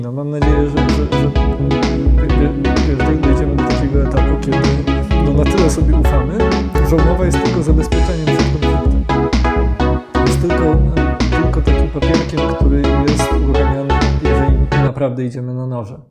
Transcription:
0.42 C#2 C#3 B3 C#4 E4 G#4 B4, kick
0.77 C#2 B3 E4 G#4
0.89 C#2, snare
1.12 C#2 B3 E4 B4
1.35 C#2 B3 E4 G#4, kick
1.59 C#2
1.71 B3 E4 G#4
1.82 B1, snare
2.06 B1, kick
2.18 E4 B4
2.29 C#2 B3 D#4 F#4, kick
2.65 C#2 B3 D#4 F#4
2.76 C#2, snare
3.00 C#2 B3 D#4 F#4
3.23 C#2 B3 D#4 F#4, kick
3.47 C#2
3.58 B3 D#4 F#4
3.70 B1, snare
3.94 B1, kick
4.05 D#4 F#4
4.17 C#2 E3 G#3 C#4 E4 G#4, kick
4.52 C#2 C#4 E4 G#4
4.64 C#2, snare
4.87 C#2 C#4 E4 G#4
5.11 C#2 C#4 E4 G#4, kick
5.34 C#2
5.46 C#4 E4 G#4
5.58 B1, snare
5.81 B1, kick
5.93 E4 G#4
6.04 C#2 F#3 A3 C#4 F#4 A4, kick
6.40 C#2 C#4 F#4 A4
6.51 C#2, snare
6.75 C#2 C#4 F#4 A4, kick
6.98 C#2 C#4 F#4 A4, kick
7.22 C#2
7.33 C#4 F#4 A4
7.45 B1, snare
7.69 B1, kick
7.80 F#4 A4
7.92 C#2 B3 E4 G#4, kick, crash
8.27 C#2 B3 E4 G#4
8.39 C#2, snare
8.62 C#2 B3 E4 G#4
8.86 C#2, kick
9.09 C#2 B3 E4 G#4
9.33 B1, snare
9.44 B3 E4 G#4
9.56 B1
9.80 C#2 B3 D#4 F#4
10.15 C#2 B3 D#4 F#4
10.26 C#2, snare
10.50 C#2 B3 D#4 F#4
10.73 C#2, kick
10.97 C#2 B3 D#4 F#4
11.20 B1, snare
11.32 B3 D#4 F#4
11.44 B1, kick
11.67 C#2 C#4 E4 G#4, kick
12.02 C#2 C#4 E4 B4
12.14 C#2, snare
12.37 C#2 C#4 E4 B4
12.61 C#2, kick
12.84 C#2 C#4 E4 G#4
13.08 B1, snare
13.19 C#4 E4 G#4
13.31 B1
13.54 C#2 C#4 F#4 A4
13.90 C#2 C#4 F#4 A4
14.01 C#2, snare
14.25 C#2 C#4 F#4 A4
14.48 C#2, kick
14.72 C#2 C#4 F#4 A4

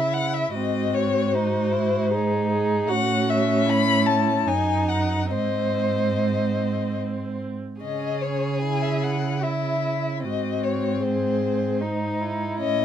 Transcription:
Already playing: C#3 E4 E5
0.13 F#5
0.34 E5
0.53 G#2 F#4 D#5
0.58 C4
0.95 C#5
1.34 D#4 C5
1.73 E4
2.10 D#4 G#4
2.50 G#4
2.89 A2 C#4 F#4 F#5
3.30 E5
3.66 E4 B5
4.06 A5
4.47 F#2 D#4 G#5
4.89 F#5
5.30 G#2 C4 C5 D#5
7.82 C#3 C#4 G#4 D#5
8.22 C#5
8.62 E4 G#5
8.82 E5
9.03 F#5
9.43 E4 E5
10.23 G#2 C4 F#4 D#5
10.64 C#5
11.02 G#4 C5
11.80 D#4
12.21 E4
12.59 A2 C#4 D#5

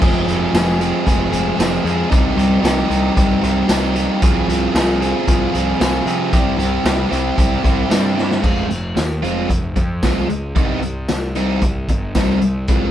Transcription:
0.01 F1 F3 G#3 C4 G#4, kick, crash
0.27 F1 F3 G#3 C4 G#4, closed hi-hat
0.53 F1 F3 G#3 C4 G#4, snare, closed hi-hat, tambourine
0.80 F3 G#3 C4 G#4, closed hi-hat
1.05 F1 F3 G#3 C4 G#4, kick, closed hi-hat
1.31 F1 F3 G#3 C4 G#4, closed hi-hat
1.57 F1 F3 G#3 C4 G#4, snare, closed hi-hat, tambourine
1.84 F2 F3 G#3 C4 G#4, closed hi-hat
2.10 C2 G3 C4 D#4 G4, kick, closed hi-hat
2.36 C2 G3 C4 D#4 G4, closed hi-hat
2.62 C2 G3 C4 D#4 G4, snare, closed hi-hat, tambourine
2.89 C2 G3 C4 D#4 G4, closed hi-hat
3.15 C2 G3 C4 D#4 G4, kick, closed hi-hat
3.41 C2 G3 C4 D#4 G4, closed hi-hat
3.68 C2 G3 C4 D#4 G4, snare, closed hi-hat, tambourine
3.95 G3 C4 D#4 G4, closed hi-hat
4.22 C2 F3 C4 F4 G#4, kick, closed hi-hat
4.48 C2 F3 C4 F4 G#4, closed hi-hat
4.73 C2 F3 C4 F4 G#4, snare, closed hi-hat, tambourine
5.01 F3 C4 F4 G#4, closed hi-hat
5.27 C2 F3 C4 F4 G#4, kick, closed hi-hat
5.52 C2 F3 C4 F4 G#4, closed hi-hat
5.79 C2 F3 C4 F4 G#4, snare, closed hi-hat, tambourine
6.06 C3 F3 C4 F4 G#4, closed hi-hat
6.32 C2 G3 C4 E4 G4, kick, closed hi-hat
6.58 C2 G3 C4 E4 G4, closed hi-hat
6.85 C2 G3 C4 E4 G4, snare, closed hi-hat, tambourine
7.10 C2 G3 C4 E4 G4, closed hi-hat
7.37 C2 G3 C4 E4 G4, kick, closed hi-hat
7.64 C2 G3 C4 E4 G4, kick, closed hi-hat
7.89 G2 G3 C4 E4 G4, snare, closed hi-hat, tambourine
8.14 G3 C4 E4 G4, snare
8.31 snare
8.41 F1 G#3 C4 F4, kick, crash
8.70 F1, muted overdriven electric guitar stroke, closed hi-hat
8.96 D#2, muted overdriven electric guitar stroke, snare, closed hi-hat, tambourine
9.22 F1 G#3 C4 F4, closed hi-hat
9.49 F1, muted overdriven electric guitar stroke, kick, closed hi-hat
9.76 F2, muted overdriven electric guitar stroke, kick, closed hi-hat
10.03 C2 G#3 C4 F4, kick, snare, closed hi-hat, tambourine
10.30 C#2, muted overdriven electric guitar stroke, closed hi-hat
10.55 C2 G3 C4 D#4, kick, closed hi-hat
10.82 muted overdriven electric guitar stroke, closed hi-hat
11.08 C2, muted overdriven electric guitar stroke, snare, closed hi-hat, tambourine
11.35 G3 C4 D#4, closed hi-hat
11.62 C2, muted overdriven electric guitar stroke, kick, closed hi-hat
11.89 G1, muted overdriven electric guitar stroke, kick, closed hi-hat
12.15 C2 G3 C4 D#4, kick, snare, closed hi-hat, tambourine
12.41 C2, muted overdriven electric guitar stroke, closed hi-hat
12.68 C2 G#3 C4 F4, kick, closed hi-hat

